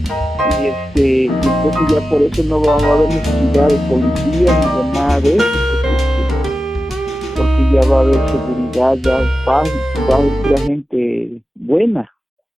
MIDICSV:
0, 0, Header, 1, 5, 480
1, 0, Start_track
1, 0, Tempo, 457317
1, 59, Time_signature, 4, 2, 24, 8
1, 11215, End_track
2, 0, Start_track
2, 0, Title_t, "Alto saxophone"
2, 0, Program_c, 0, 65
2, 5663, Note_on_c, 0, 70, 119
2, 6101, Note_off_c, 0, 70, 0
2, 6126, Note_on_c, 0, 72, 96
2, 6612, Note_on_c, 0, 69, 89
2, 6628, Note_off_c, 0, 72, 0
2, 6755, Note_off_c, 0, 69, 0
2, 6761, Note_on_c, 0, 67, 81
2, 7210, Note_off_c, 0, 67, 0
2, 7243, Note_on_c, 0, 67, 78
2, 7692, Note_off_c, 0, 67, 0
2, 7719, Note_on_c, 0, 63, 89
2, 8170, Note_off_c, 0, 63, 0
2, 8215, Note_on_c, 0, 63, 69
2, 8970, Note_off_c, 0, 63, 0
2, 9500, Note_on_c, 0, 70, 97
2, 9982, Note_on_c, 0, 72, 90
2, 9998, Note_off_c, 0, 70, 0
2, 10465, Note_on_c, 0, 69, 92
2, 10481, Note_off_c, 0, 72, 0
2, 10940, Note_off_c, 0, 69, 0
2, 10957, Note_on_c, 0, 67, 81
2, 11025, Note_off_c, 0, 67, 0
2, 11118, Note_on_c, 0, 69, 71
2, 11215, Note_off_c, 0, 69, 0
2, 11215, End_track
3, 0, Start_track
3, 0, Title_t, "Grand piano"
3, 0, Program_c, 1, 0
3, 97, Note_on_c, 1, 79, 65
3, 100, Note_on_c, 1, 70, 60
3, 101, Note_on_c, 1, 75, 63
3, 102, Note_on_c, 1, 82, 82
3, 387, Note_off_c, 1, 79, 0
3, 389, Note_off_c, 1, 70, 0
3, 389, Note_off_c, 1, 75, 0
3, 390, Note_off_c, 1, 82, 0
3, 406, Note_on_c, 1, 84, 102
3, 413, Note_on_c, 1, 75, 84
3, 415, Note_on_c, 1, 79, 81
3, 416, Note_on_c, 1, 72, 89
3, 838, Note_off_c, 1, 84, 0
3, 841, Note_off_c, 1, 75, 0
3, 842, Note_off_c, 1, 79, 0
3, 843, Note_off_c, 1, 72, 0
3, 1336, Note_on_c, 1, 48, 83
3, 1342, Note_on_c, 1, 53, 69
3, 1348, Note_on_c, 1, 58, 62
3, 1361, Note_on_c, 1, 63, 79
3, 1530, Note_on_c, 1, 84, 79
3, 1534, Note_on_c, 1, 72, 72
3, 1536, Note_on_c, 1, 79, 64
3, 1539, Note_on_c, 1, 75, 61
3, 1822, Note_off_c, 1, 84, 0
3, 1823, Note_off_c, 1, 72, 0
3, 1825, Note_off_c, 1, 79, 0
3, 1826, Note_off_c, 1, 75, 0
3, 1842, Note_on_c, 1, 82, 70
3, 1842, Note_on_c, 1, 87, 88
3, 1849, Note_on_c, 1, 75, 67
3, 1849, Note_on_c, 1, 84, 66
3, 1942, Note_off_c, 1, 48, 0
3, 1945, Note_off_c, 1, 53, 0
3, 1948, Note_off_c, 1, 58, 0
3, 1955, Note_off_c, 1, 63, 0
3, 2273, Note_off_c, 1, 87, 0
3, 2274, Note_off_c, 1, 82, 0
3, 2277, Note_off_c, 1, 75, 0
3, 2277, Note_off_c, 1, 84, 0
3, 2808, Note_on_c, 1, 69, 73
3, 2809, Note_on_c, 1, 81, 92
3, 2945, Note_off_c, 1, 69, 0
3, 2946, Note_off_c, 1, 81, 0
3, 2966, Note_on_c, 1, 75, 75
3, 2966, Note_on_c, 1, 79, 73
3, 2968, Note_on_c, 1, 82, 89
3, 2971, Note_on_c, 1, 70, 70
3, 3395, Note_off_c, 1, 75, 0
3, 3395, Note_off_c, 1, 79, 0
3, 3396, Note_off_c, 1, 82, 0
3, 3398, Note_off_c, 1, 70, 0
3, 3404, Note_on_c, 1, 47, 69
3, 3411, Note_on_c, 1, 52, 59
3, 3417, Note_on_c, 1, 57, 61
3, 3425, Note_on_c, 1, 62, 74
3, 3693, Note_off_c, 1, 47, 0
3, 3696, Note_off_c, 1, 52, 0
3, 3700, Note_off_c, 1, 57, 0
3, 3704, Note_off_c, 1, 62, 0
3, 3729, Note_on_c, 1, 48, 65
3, 3730, Note_on_c, 1, 53, 68
3, 3740, Note_on_c, 1, 58, 63
3, 3746, Note_on_c, 1, 63, 75
3, 4144, Note_off_c, 1, 48, 0
3, 4144, Note_off_c, 1, 53, 0
3, 4149, Note_off_c, 1, 58, 0
3, 4152, Note_off_c, 1, 63, 0
3, 4199, Note_on_c, 1, 48, 69
3, 4203, Note_on_c, 1, 53, 58
3, 4211, Note_on_c, 1, 58, 58
3, 4218, Note_on_c, 1, 63, 68
3, 4650, Note_off_c, 1, 48, 0
3, 4652, Note_off_c, 1, 53, 0
3, 4656, Note_off_c, 1, 58, 0
3, 4659, Note_off_c, 1, 63, 0
3, 4685, Note_on_c, 1, 53, 67
3, 4687, Note_on_c, 1, 48, 77
3, 4700, Note_on_c, 1, 58, 69
3, 4700, Note_on_c, 1, 63, 91
3, 4700, Note_on_c, 1, 79, 81
3, 4701, Note_on_c, 1, 75, 67
3, 4703, Note_on_c, 1, 84, 96
3, 4704, Note_on_c, 1, 72, 80
3, 4830, Note_off_c, 1, 53, 0
3, 4831, Note_off_c, 1, 48, 0
3, 4837, Note_off_c, 1, 58, 0
3, 4838, Note_off_c, 1, 63, 0
3, 4849, Note_off_c, 1, 75, 0
3, 4849, Note_off_c, 1, 79, 0
3, 4851, Note_off_c, 1, 72, 0
3, 4851, Note_off_c, 1, 84, 0
3, 4874, Note_on_c, 1, 86, 83
3, 4877, Note_on_c, 1, 74, 66
3, 4881, Note_on_c, 1, 79, 67
3, 4881, Note_on_c, 1, 82, 65
3, 5307, Note_off_c, 1, 86, 0
3, 5309, Note_off_c, 1, 74, 0
3, 5311, Note_off_c, 1, 79, 0
3, 5311, Note_off_c, 1, 82, 0
3, 6126, Note_on_c, 1, 50, 58
3, 6130, Note_on_c, 1, 55, 56
3, 6135, Note_on_c, 1, 60, 54
3, 6140, Note_on_c, 1, 65, 52
3, 6142, Note_on_c, 1, 70, 66
3, 6573, Note_off_c, 1, 50, 0
3, 6576, Note_off_c, 1, 55, 0
3, 6578, Note_off_c, 1, 60, 0
3, 6581, Note_off_c, 1, 65, 0
3, 6582, Note_off_c, 1, 70, 0
3, 6601, Note_on_c, 1, 50, 65
3, 6601, Note_on_c, 1, 55, 62
3, 6602, Note_on_c, 1, 60, 57
3, 6609, Note_on_c, 1, 65, 51
3, 6620, Note_on_c, 1, 70, 69
3, 6748, Note_off_c, 1, 50, 0
3, 6748, Note_off_c, 1, 55, 0
3, 6748, Note_off_c, 1, 60, 0
3, 6752, Note_off_c, 1, 65, 0
3, 6758, Note_off_c, 1, 70, 0
3, 8520, Note_on_c, 1, 51, 69
3, 8526, Note_on_c, 1, 57, 63
3, 8528, Note_on_c, 1, 74, 59
3, 8536, Note_on_c, 1, 67, 61
3, 8536, Note_on_c, 1, 72, 70
3, 9134, Note_off_c, 1, 51, 0
3, 9138, Note_off_c, 1, 57, 0
3, 9138, Note_off_c, 1, 74, 0
3, 9143, Note_off_c, 1, 67, 0
3, 9143, Note_off_c, 1, 72, 0
3, 10439, Note_on_c, 1, 50, 69
3, 10439, Note_on_c, 1, 55, 58
3, 10446, Note_on_c, 1, 60, 58
3, 10451, Note_on_c, 1, 65, 63
3, 10460, Note_on_c, 1, 58, 74
3, 11056, Note_off_c, 1, 50, 0
3, 11057, Note_off_c, 1, 55, 0
3, 11060, Note_off_c, 1, 60, 0
3, 11063, Note_off_c, 1, 65, 0
3, 11067, Note_off_c, 1, 58, 0
3, 11215, End_track
4, 0, Start_track
4, 0, Title_t, "Upright bass"
4, 0, Program_c, 2, 32
4, 44, Note_on_c, 2, 43, 84
4, 208, Note_on_c, 2, 39, 55
4, 224, Note_off_c, 2, 43, 0
4, 359, Note_off_c, 2, 39, 0
4, 365, Note_on_c, 2, 36, 63
4, 515, Note_off_c, 2, 36, 0
4, 521, Note_on_c, 2, 41, 95
4, 993, Note_off_c, 2, 41, 0
4, 998, Note_on_c, 2, 39, 85
4, 1471, Note_off_c, 2, 39, 0
4, 1484, Note_on_c, 2, 34, 88
4, 1953, Note_off_c, 2, 34, 0
4, 1960, Note_on_c, 2, 31, 92
4, 2431, Note_off_c, 2, 31, 0
4, 2438, Note_on_c, 2, 33, 92
4, 2904, Note_off_c, 2, 33, 0
4, 2910, Note_on_c, 2, 31, 86
4, 3384, Note_off_c, 2, 31, 0
4, 3390, Note_on_c, 2, 38, 91
4, 3864, Note_off_c, 2, 38, 0
4, 3870, Note_on_c, 2, 39, 82
4, 4343, Note_off_c, 2, 39, 0
4, 4356, Note_on_c, 2, 36, 86
4, 4826, Note_off_c, 2, 36, 0
4, 4841, Note_on_c, 2, 38, 85
4, 5309, Note_off_c, 2, 38, 0
4, 5325, Note_on_c, 2, 39, 84
4, 5791, Note_off_c, 2, 39, 0
4, 5801, Note_on_c, 2, 36, 80
4, 6722, Note_off_c, 2, 36, 0
4, 6766, Note_on_c, 2, 39, 75
4, 7213, Note_off_c, 2, 39, 0
4, 7234, Note_on_c, 2, 35, 71
4, 7687, Note_off_c, 2, 35, 0
4, 7719, Note_on_c, 2, 36, 78
4, 8644, Note_off_c, 2, 36, 0
4, 8675, Note_on_c, 2, 39, 73
4, 9603, Note_off_c, 2, 39, 0
4, 9636, Note_on_c, 2, 36, 73
4, 10564, Note_off_c, 2, 36, 0
4, 10598, Note_on_c, 2, 31, 78
4, 11215, Note_off_c, 2, 31, 0
4, 11215, End_track
5, 0, Start_track
5, 0, Title_t, "Drums"
5, 59, Note_on_c, 9, 51, 62
5, 164, Note_off_c, 9, 51, 0
5, 536, Note_on_c, 9, 44, 52
5, 536, Note_on_c, 9, 51, 74
5, 641, Note_off_c, 9, 44, 0
5, 641, Note_off_c, 9, 51, 0
5, 1016, Note_on_c, 9, 51, 61
5, 1121, Note_off_c, 9, 51, 0
5, 1498, Note_on_c, 9, 44, 51
5, 1498, Note_on_c, 9, 51, 66
5, 1603, Note_off_c, 9, 44, 0
5, 1603, Note_off_c, 9, 51, 0
5, 1814, Note_on_c, 9, 51, 41
5, 1919, Note_off_c, 9, 51, 0
5, 1983, Note_on_c, 9, 51, 64
5, 2088, Note_off_c, 9, 51, 0
5, 2454, Note_on_c, 9, 44, 46
5, 2454, Note_on_c, 9, 51, 62
5, 2559, Note_off_c, 9, 44, 0
5, 2559, Note_off_c, 9, 51, 0
5, 2770, Note_on_c, 9, 51, 50
5, 2875, Note_off_c, 9, 51, 0
5, 2930, Note_on_c, 9, 51, 60
5, 3034, Note_off_c, 9, 51, 0
5, 3245, Note_on_c, 9, 38, 46
5, 3350, Note_off_c, 9, 38, 0
5, 3403, Note_on_c, 9, 44, 61
5, 3403, Note_on_c, 9, 51, 66
5, 3508, Note_off_c, 9, 44, 0
5, 3508, Note_off_c, 9, 51, 0
5, 3717, Note_on_c, 9, 51, 49
5, 3822, Note_off_c, 9, 51, 0
5, 3878, Note_on_c, 9, 51, 62
5, 3983, Note_off_c, 9, 51, 0
5, 4367, Note_on_c, 9, 44, 59
5, 4367, Note_on_c, 9, 51, 62
5, 4472, Note_off_c, 9, 44, 0
5, 4472, Note_off_c, 9, 51, 0
5, 4529, Note_on_c, 9, 38, 29
5, 4634, Note_off_c, 9, 38, 0
5, 4691, Note_on_c, 9, 51, 56
5, 4697, Note_on_c, 9, 38, 49
5, 4796, Note_off_c, 9, 51, 0
5, 4802, Note_off_c, 9, 38, 0
5, 4850, Note_on_c, 9, 51, 66
5, 4955, Note_off_c, 9, 51, 0
5, 5172, Note_on_c, 9, 38, 64
5, 5277, Note_off_c, 9, 38, 0
5, 5336, Note_on_c, 9, 44, 47
5, 5337, Note_on_c, 9, 38, 47
5, 5441, Note_off_c, 9, 44, 0
5, 5442, Note_off_c, 9, 38, 0
5, 5494, Note_on_c, 9, 38, 66
5, 5599, Note_off_c, 9, 38, 0
5, 5648, Note_on_c, 9, 38, 86
5, 5753, Note_off_c, 9, 38, 0
5, 5807, Note_on_c, 9, 38, 37
5, 5807, Note_on_c, 9, 49, 59
5, 5809, Note_on_c, 9, 36, 65
5, 5912, Note_off_c, 9, 38, 0
5, 5912, Note_off_c, 9, 49, 0
5, 5914, Note_off_c, 9, 36, 0
5, 6126, Note_on_c, 9, 36, 43
5, 6231, Note_off_c, 9, 36, 0
5, 6283, Note_on_c, 9, 44, 49
5, 6283, Note_on_c, 9, 51, 59
5, 6388, Note_off_c, 9, 44, 0
5, 6388, Note_off_c, 9, 51, 0
5, 6606, Note_on_c, 9, 51, 38
5, 6711, Note_off_c, 9, 51, 0
5, 6761, Note_on_c, 9, 51, 47
5, 6866, Note_off_c, 9, 51, 0
5, 7086, Note_on_c, 9, 36, 53
5, 7190, Note_off_c, 9, 36, 0
5, 7249, Note_on_c, 9, 44, 52
5, 7249, Note_on_c, 9, 51, 53
5, 7353, Note_off_c, 9, 44, 0
5, 7353, Note_off_c, 9, 51, 0
5, 7415, Note_on_c, 9, 38, 26
5, 7520, Note_off_c, 9, 38, 0
5, 7569, Note_on_c, 9, 51, 36
5, 7572, Note_on_c, 9, 38, 33
5, 7674, Note_off_c, 9, 51, 0
5, 7677, Note_off_c, 9, 38, 0
5, 7726, Note_on_c, 9, 51, 50
5, 7831, Note_off_c, 9, 51, 0
5, 8209, Note_on_c, 9, 44, 53
5, 8209, Note_on_c, 9, 51, 62
5, 8314, Note_off_c, 9, 44, 0
5, 8314, Note_off_c, 9, 51, 0
5, 8534, Note_on_c, 9, 51, 43
5, 8639, Note_off_c, 9, 51, 0
5, 8690, Note_on_c, 9, 51, 50
5, 8795, Note_off_c, 9, 51, 0
5, 9165, Note_on_c, 9, 44, 43
5, 9165, Note_on_c, 9, 51, 52
5, 9270, Note_off_c, 9, 44, 0
5, 9270, Note_off_c, 9, 51, 0
5, 9486, Note_on_c, 9, 51, 62
5, 9489, Note_on_c, 9, 36, 68
5, 9591, Note_off_c, 9, 51, 0
5, 9594, Note_off_c, 9, 36, 0
5, 10129, Note_on_c, 9, 44, 45
5, 10129, Note_on_c, 9, 51, 59
5, 10234, Note_off_c, 9, 44, 0
5, 10234, Note_off_c, 9, 51, 0
5, 10448, Note_on_c, 9, 51, 43
5, 10553, Note_off_c, 9, 51, 0
5, 10609, Note_on_c, 9, 51, 48
5, 10714, Note_off_c, 9, 51, 0
5, 11090, Note_on_c, 9, 44, 49
5, 11090, Note_on_c, 9, 51, 53
5, 11195, Note_off_c, 9, 44, 0
5, 11195, Note_off_c, 9, 51, 0
5, 11215, End_track
0, 0, End_of_file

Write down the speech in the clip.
Y este entonces ya por eso no va, no va a haber necesidad de policías ni de nada de eso porque este porque ya va a haber seguridad, ya va, va a haber pura gente buena.